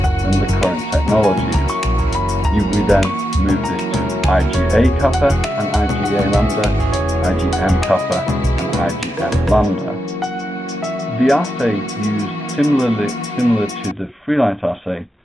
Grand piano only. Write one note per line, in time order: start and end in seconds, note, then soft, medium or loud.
0.04 0.60 F#5 medium
0.64 1.26 A#5 loud
1.24 1.55 G#5 loud
1.54 1.68 A#5 loud
1.70 2.15 C#6 loud
2.15 2.45 B5 loud
2.45 3.00 A#5 loud
3.05 3.66 C#6 loud
3.64 4.25 A#5 medium
4.24 4.31 G#5 loud
4.54 5.16 C#5 medium
5.14 5.45 F#5 medium
5.44 5.75 E5 medium
5.74 6.02 F#5 loud
6.04 6.35 F#5 medium
6.34 6.96 E5 medium
6.92 7.55 C#5 medium
7.53 7.84 F#5 medium
7.82 8.14 D#5 medium
8.12 8.99 E5 medium
10.22 10.79 F#5 medium
10.82 11.69 E5 medium